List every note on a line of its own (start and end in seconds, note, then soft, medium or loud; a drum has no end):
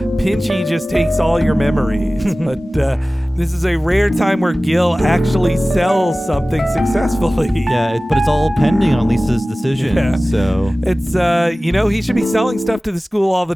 0.00 0.22 G1 medium
0.00 1.36 A3 medium
0.00 1.36 A#3 medium
0.00 1.36 C4 soft
0.00 1.36 F4 medium
0.00 0.47 C5 medium
0.33 0.48 G1 medium
0.50 0.96 D5 medium
0.95 1.33 F#1 medium
0.95 1.81 D#5 medium
1.41 2.16 F1 loud
1.41 2.03 G3 medium
1.41 2.03 G#3 soft
1.41 2.04 A#3 soft
1.41 2.04 D#4 medium
2.56 muted upright bass stroke medium
2.75 3.87 C2 loud
3.91 4.06 C2 medium
4.09 4.72 F3 medium
4.09 4.72 A#3 soft
4.09 4.72 D4 soft
4.09 4.72 D#4 medium
4.54 4.91 F2 medium
4.98 5.74 E1 loud
4.98 6.29 G3 medium
4.98 6.29 A3 medium
4.98 6.30 D4 medium
4.98 6.30 F#4 medium
4.98 5.45 A4 medium
5.45 5.71 C#5 medium
5.71 5.89 D5 medium
5.89 6.62 F#5 medium
6.15 muted upright bass stroke soft
6.33 6.71 E1 medium
6.59 6.78 E5 medium
6.77 7.37 G1 loud
6.77 8.08 A3 medium
6.77 8.08 A#3 medium
6.77 8.09 C4 medium
6.77 8.09 F4 medium
6.77 7.70 G5 medium
7.49 7.64 G1 medium
7.67 8.09 A5 medium
8.11 8.49 F#1 medium
8.11 8.98 G#5 medium
8.57 9.32 F1 loud
8.57 9.87 G3 medium
8.57 9.88 G#3 medium
8.57 9.88 A#3 medium
8.57 9.88 D#4 medium
9.73 muted upright bass stroke medium
9.91 11.03 C2 medium
9.91 11.22 D#3 medium
9.91 11.22 F3 medium
9.91 11.22 A#3 medium
9.91 11.22 D4 medium
11.06 11.22 C2 medium
11.70 12.08 A#1 medium
12.09 12.79 G3 medium
12.13 12.79 C4 medium
12.17 12.79 E4 medium
12.21 12.79 A4 medium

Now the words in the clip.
Pinchy just takes all your memories. but uh, this is a rare time where Gil actually sells something successfully. Yeah, it, but it's all pending on Lisa's decision. Yeah. So It's uh you know he should be selling stuff to the school all the